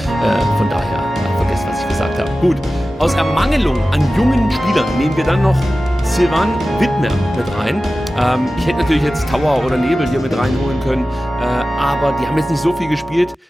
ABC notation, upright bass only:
X:1
M:4/4
L:1/8
Q:"Swing" 1/4=162
K:Bbm
V:1 name="Upright bass" clef=bass
B,,2 A,,2 B,,2 G,,2 | F,,2 E,,2 D,,2 B,,, z | G,,,2 _F,,,2 G,,,2 A,,,2 | =A,,, z D,,2 C,,2 _C,,2 |
B,,, z E,,2 D,,2 (3G,, F,, D,, | F,,2 (3E,, _C,, A,,, B,,,2 =D,,2 | E,,2 D,,2 F,,2 =A,,2 | B,,,8- |
B,,,8 |]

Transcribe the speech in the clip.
Äh, von daher, ja, vergesst, was ich gesagt habe. Gut. Aus Ermangelung an jungen Spielern nehmen wir dann noch Sylvain Wittmer mit rein. Ähm, ich hätte natürlich jetzt Tower oder Nebel hier mit reinholen können, äh, aber die haben jetzt nicht so viel gespielt.